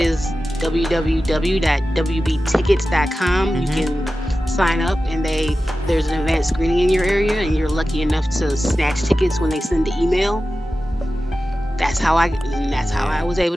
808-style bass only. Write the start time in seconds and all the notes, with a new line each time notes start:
0.04 D1
1.05 D1
1.25 D1
1.65 A1
2.26 A1
2.67 A1
3.27 D1
4.28 D1
4.47 D1
4.88 E1
5.48 E1
5.78 G1
5.89 E1
6.28 E1
6.49 D1
7.49 D1
7.70 D1
8.10 A1
8.70 A1
9.11 A1
9.71 D1
10.71 D1
10.92 D1
11.32 E1
11.92 E1
12.23 G1
12.33 E1
12.73 E1
12.93 D1